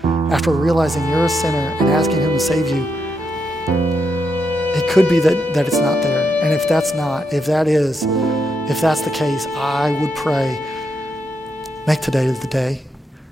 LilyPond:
<<
  \new Staff \with { instrumentName = "Violin" } { \time 4/4 \key a \minor \tempo 4 = 56 r4 a'4 b'4 g'8 a'8 | b'2 d''4. r8 | a'1 | }
  \new Staff \with { instrumentName = "Grand piano" } { \time 4/4 \key a \minor e,2 <g e' g'>2 | f,2 <a d' f'>2 | <a, a c' e' c''>1 | }
>>